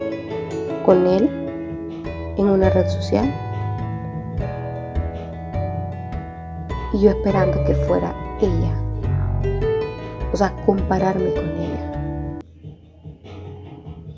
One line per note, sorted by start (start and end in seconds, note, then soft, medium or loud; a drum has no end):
0.00 2.02 A2 medium
0.00 0.31 E3 medium
0.00 0.66 C#4 medium
0.00 0.11 C#5 loud
0.10 0.50 E4 soft
0.10 0.30 B4 loud
0.30 0.89 E3 medium
0.30 0.50 A4 medium
0.50 0.70 F#4 medium
0.67 0.89 C#4 soft
0.67 0.89 E4 loud
0.89 1.27 E3 medium
0.89 1.48 C#4 loud
1.27 1.47 E3 medium
1.47 2.66 E3 medium
2.04 2.38 E2 medium
2.04 4.38 E2 medium
2.04 2.25 B4 loud
2.41 2.63 E4 medium
2.41 muted upright bass stroke soft
2.62 3.19 F#2 medium
2.62 3.22 D5 loud
2.67 3.81 E3 medium
3.02 3.60 B3 soft
3.21 3.78 G#2 medium
3.21 3.80 B2 medium
3.21 4.38 B4 loud
3.61 4.41 B3 medium
3.78 4.35 A2 medium
3.78 4.94 E3 medium
4.37 6.71 E2 medium
4.37 4.94 B2 medium
4.37 6.72 G#3 medium
4.37 5.32 B3 medium
4.42 4.74 D5 medium
4.75 5.53 D5 medium
4.95 5.52 E2 loud
4.95 6.12 E3 medium
5.33 5.91 B3 medium
5.53 6.10 F#2 medium
5.53 6.12 B2 medium
5.53 6.68 D5 medium
5.92 6.70 B3 medium
6.12 6.69 E2 loud
6.12 6.71 E3 medium
6.69 7.26 B1 medium
6.69 7.87 B2 medium
6.69 6.90 B4 loud
7.06 7.65 A4 soft
7.27 7.86 C#2 medium
7.27 8.44 D#4 medium
7.27 7.88 D5 loud
7.65 7.88 A4 soft
7.87 8.44 B1 medium
7.87 9.02 B2 medium
7.87 9.03 B4 loud
8.25 9.02 F#4 medium
8.45 9.02 G#1 medium
8.45 9.01 D#4 medium
9.03 9.60 F#1 loud
9.03 10.20 B2 medium
9.03 9.97 D#4 medium
9.03 9.40 B4 medium
9.41 9.61 G4 loud
9.41 9.80 B4 soft
9.61 10.19 A1 medium
9.61 10.76 B3 medium
9.61 9.81 A4 loud
9.81 10.98 B4 loud
9.98 10.20 D#4 soft
10.20 10.77 B1 medium
10.20 11.37 B2 medium
10.20 10.56 D#4 medium
10.58 11.35 D#4 medium
10.77 11.35 D#2 loud
10.77 11.34 B3 medium
10.99 11.18 D5 loud
11.19 11.38 A4 medium
11.35 11.93 E2 medium
11.35 12.41 E2 medium
11.35 12.41 D4 loud
11.72 12.41 B3 medium
11.92 12.28 D2 medium
11.92 12.41 E3 medium
12.30 muted upright bass stroke soft